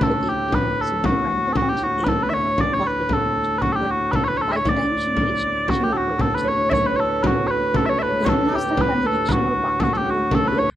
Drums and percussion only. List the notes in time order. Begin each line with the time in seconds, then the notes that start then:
0.01 frame drum
0.52 frame drum
1.04 frame drum
1.55 frame drum
2.06 frame drum
2.58 frame drum
3.09 frame drum
3.62 frame drum
4.13 frame drum
4.65 frame drum
5.17 frame drum
5.42 frame drum
5.68 frame drum
6.19 frame drum
6.71 frame drum
7.24 frame drum
7.74 frame drum
8.26 frame drum
8.77 frame drum
9.03 frame drum
9.29 frame drum
9.80 frame drum
10.31 frame drum